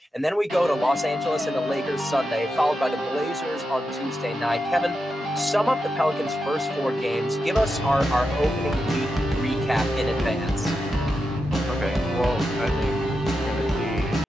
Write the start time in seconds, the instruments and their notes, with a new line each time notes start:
0.50 overdriven electric guitar G2 D3 G3, lead electric guitar A#4
0.68 lead electric guitar D5
0.79 overdriven electric guitar G2 D3 G3, lead electric guitar F5
0.94 overdriven electric guitar G2 D3 G3
1.23 overdriven electric guitar G2 D3 G3
1.40 overdriven electric guitar G2 D3 G3, lead electric guitar D#5
1.67 overdriven electric guitar G2 D3 G3
1.72 lead electric guitar D5
1.84 overdriven electric guitar G2 D3 G3, lead electric guitar G4
2.00 lead electric guitar A#4
2.12 overdriven electric guitar G2 D3 G3, lead electric guitar G4
2.25 overdriven electric guitar C3 G3 C4
2.56 overdriven electric guitar C3 G3 C4
2.71 overdriven electric guitar C3 G3 C4
2.98 overdriven electric guitar C3 G3 C4
3.14 overdriven electric guitar C3 G3 C4
3.43 overdriven electric guitar C3 G3 C4
3.58 overdriven electric guitar C3 G3 C4
3.88 overdriven electric guitar C3 G3 C4
4.03 overdriven electric guitar G2 D3 G3
4.33 overdriven electric guitar G2 D3 G3
4.49 overdriven electric guitar G2 D3 G3, lead electric guitar F5
4.66 lead electric guitar G5
4.77 overdriven electric guitar G2 D3 G3, lead electric guitar F5
4.92 overdriven electric guitar G2 D3 G3, lead electric guitar D5
5.10 lead electric guitar F5
5.21 overdriven electric guitar G2 D3 G3
5.25 lead electric guitar G5
5.36 overdriven electric guitar G2 D3 G3, lead electric guitar F5
5.53 lead electric guitar D5
5.65 overdriven electric guitar G2 D3 G3, lead electric guitar F5
5.79 overdriven electric guitar G2 D3 G3, lead electric guitar G5
5.97 lead electric guitar F5
6.09 overdriven electric guitar G2 D3 G3, lead electric guitar D5
6.24 overdriven electric guitar G2 D3 G3, lead electric guitar F5
6.42 lead electric guitar G5
6.54 overdriven electric guitar G2 D3 G3
6.58 lead electric guitar F5
6.70 overdriven electric guitar G2 D3 G3, lead electric guitar D5
6.85 lead electric guitar G4
6.98 overdriven electric guitar G2 D3 G3
7.13 overdriven electric guitar G2 D3 G3
7.42 overdriven electric guitar G2 D3 G3
7.55 picked electric bass G1, overdriven electric guitar G2 D3 G3, kick, crash
7.85 picked electric bass G1, overdriven electric guitar G2 D3
8.00 picked electric bass C2, overdriven electric guitar C3 G3 C4, snare, open hi-hat
8.31 lead electric guitar B4 D5
8.43 picked electric bass F2, overdriven electric guitar F3 C4 F4, kick, open hi-hat
8.71 picked electric bass G1, overdriven electric guitar G2 D3 G3, lead electric guitar A#4, kick
8.76 lead electric guitar F#4
8.88 lead electric guitar D4 G4, snare, open hi-hat
9.05 lead electric guitar D4 G4
9.17 picked electric bass D2, overdriven electric guitar D3 A3 D4, kick
9.31 picked electric bass G1, overdriven electric guitar G2 D3 G3, kick, open hi-hat
9.59 picked electric bass G1, overdriven electric guitar G2 D3
9.74 picked electric bass C2, overdriven electric guitar C3 G3 C4, snare, open hi-hat
10.17 picked electric bass F2, overdriven electric guitar F3 C4 F4, kick, open hi-hat
10.46 picked electric bass G1, overdriven electric guitar G2 D3 G3, kick
10.64 snare, open hi-hat
10.92 picked electric bass D2, overdriven electric guitar D3 A3 D4, kick
11.06 picked electric bass G1, overdriven electric guitar G2 D3 G3, kick, open hi-hat
11.35 picked electric bass G1, overdriven electric guitar G2 D3
11.51 picked electric bass C2, overdriven electric guitar C3 G3 C4, snare, open hi-hat
11.82 lead electric guitar B4 D5
11.95 picked electric bass F2, overdriven electric guitar F3 C4 F4, kick, open hi-hat
12.24 picked electric bass G1, overdriven electric guitar G2 D3 G3, lead electric guitar F#4 A#4, kick
12.39 lead electric guitar D4 G4, snare, open hi-hat
12.56 lead electric guitar D4 G4
12.67 picked electric bass D2, overdriven electric guitar D3 A3 D4, kick
12.82 picked electric bass G1, overdriven electric guitar G2 D3 G3, kick, open hi-hat
13.10 picked electric bass G1, overdriven electric guitar G2 D3
13.26 picked electric bass C2, overdriven electric guitar C3 G3 C4, snare, open hi-hat
13.69 picked electric bass F2, overdriven electric guitar F3 C4 F4, kick, open hi-hat
13.98 picked electric bass G1, overdriven electric guitar G2 D3 G3, kick
14.12 picked electric bass D2, overdriven electric guitar D3 A3 D4, snare, open hi-hat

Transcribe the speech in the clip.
And then we go to Los Angeles and the Lakers Sunday, followed by the Blazers on Tuesday Kevin, sum up the Pelicans' first four games. Give us our, our opening week recap in advance. Okay. Well, I think you're going to see